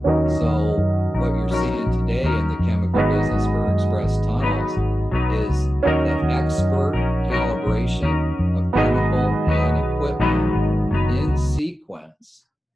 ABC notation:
X:1
M:4/4
L:1/8
Q:"Swing 16ths" 1/4=83
K:G#dor
V:1 name="Upright piano"
[CFAd]8 | [B,FGd]8 | [CFAd]8 | [B,FGd]8 |]
V:2 name="Clean electric guitar"
[D,F,CDA]3 [CDA] [F,CDA]2 [CDA]2 | [G,,D,F,B,DB]4 [F,B,DB]2 [F,B,DB]2 | [D,F,CDA]3 [CDA] [F,CDA]2 [CDA]2 | [G,,D,F,B,DB]2 [F,B,DB]2 [G,,D,F,B,DB]2 [F,B,DB]2 |]
V:3 name="Fingered electric bass" clef=bass
D,, D,, F,, A,,,2 A,,, D,, E,, | G,,, G,,, F,, G,,,2 G,,, B,,, C,, | D,, D,, F,, A,,,2 A,,, D,, E,, | G,,,2 D,, B,,, A,,, G,,, F,,, C,, |]